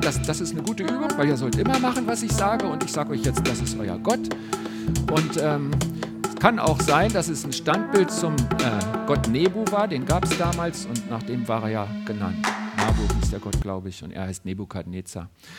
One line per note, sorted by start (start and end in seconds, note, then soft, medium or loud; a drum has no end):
0.00 11.17 A3 medium
0.00 11.17 E4 medium
0.00 snare loud
0.00 riser medium
0.15 high bongo medium
0.15 low conga medium
0.24 closed hi-hat medium
0.59 high bongo medium
0.67 closed hi-hat medium
0.80 0.99 E4 medium
0.88 kick loud
0.88 high bongo medium
1.01 1.31 D4 medium
1.10 cross-stick medium
1.10 closed hi-hat medium
1.23 kick medium
1.31 high bongo medium
1.53 closed hi-hat medium
1.53 low conga medium
1.66 cross-stick medium
1.66 high bongo medium
1.66 high conga medium
1.74 snare loud
1.87 cross-stick soft
1.96 closed hi-hat medium
2.08 cross-stick soft
2.08 high bongo medium
2.30 2.49 A3 medium
2.30 kick medium
2.30 low conga loud
2.38 kick loud
2.38 closed hi-hat medium
2.38 high bongo soft
2.51 2.81 C4 medium
2.60 kick loud
2.81 cross-stick medium
2.81 closed hi-hat medium
2.81 high bongo medium
2.94 kick medium
3.15 high bongo soft
3.24 closed hi-hat medium
3.24 low conga loud
3.37 cross-stick medium
3.37 high conga loud
3.45 snare loud
3.59 high bongo medium
3.59 low conga medium
3.67 closed hi-hat medium
3.88 high bongo soft
4.10 closed hi-hat medium
4.31 kick loud
4.31 high bongo medium
4.53 cross-stick medium
4.53 closed hi-hat medium
4.66 kick medium
4.66 high bongo medium
4.87 high conga medium
4.95 closed hi-hat medium
4.95 low conga loud
5.08 cross-stick medium
5.08 high bongo medium
5.08 high conga medium
5.17 snare loud
5.30 cross-stick medium
5.38 closed hi-hat medium
5.38 high bongo medium
5.51 cross-stick medium
5.72 kick medium
5.72 high conga medium
5.72 low conga medium
5.81 kick loud
5.81 closed hi-hat medium
5.81 high bongo medium
5.81 high conga medium
6.03 kick loud
6.24 cross-stick medium
6.24 closed hi-hat medium
6.24 high bongo medium
6.37 kick medium
6.67 closed hi-hat medium
6.67 high bongo medium
6.67 low conga medium
6.80 cross-stick medium
6.80 high conga medium
6.88 snare loud
7.01 high bongo soft
7.01 low conga medium
7.10 closed hi-hat medium
7.44 high bongo medium
7.53 closed hi-hat medium
7.66 7.85 E4 medium
7.74 kick loud
7.74 high bongo medium
7.87 8.08 D4 medium
7.95 cross-stick medium
7.95 closed hi-hat medium
8.08 8.38 A3 medium
8.08 kick medium
8.17 high bongo medium
8.38 closed hi-hat medium
8.38 low conga medium
8.51 8.70 A3 medium
8.51 cross-stick medium
8.51 high bongo medium
8.51 high conga medium
8.59 snare loud
8.72 9.32 A3 loud
8.72 cross-stick medium
8.81 closed hi-hat medium
8.94 cross-stick medium
8.94 high bongo medium
9.15 kick medium
9.15 low conga medium
9.24 kick loud
9.24 closed hi-hat medium
9.24 high bongo soft
9.45 kick loud
9.66 cross-stick medium
9.66 closed hi-hat medium
9.66 high bongo medium
9.80 kick medium
10.02 high bongo medium
10.10 closed hi-hat medium
10.10 low conga loud
10.23 cross-stick medium
10.23 high conga medium
10.31 snare loud
10.44 high bongo medium
10.44 low conga medium
10.53 closed hi-hat medium
10.74 high bongo medium
10.96 closed hi-hat medium
12.45 clap loud
12.80 clap medium
12.88 13.30 A1 loud
12.88 13.62 A3 medium
12.88 13.62 E4 medium
12.88 kick loud
12.88 crash loud
13.10 cross-stick medium
13.10 closed hi-hat medium
13.10 high bongo medium
13.23 kick medium
13.53 13.62 G1 loud
13.53 closed hi-hat medium
13.53 high bongo medium
13.53 low conga loud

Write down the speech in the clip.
das, das ist eine gute Übung, weil ihr sollt immer machen, was ich sage und ich sage euch jetzt, das ist euer Gott. Und ähm, es kann auch sein, dass es ein Standbild zum äh, Gott Nebu war, den gab es damals und nach dem war er ja genannt. Nabu hieß der Gott, glaube ich, und er heißt Nebukadnezar.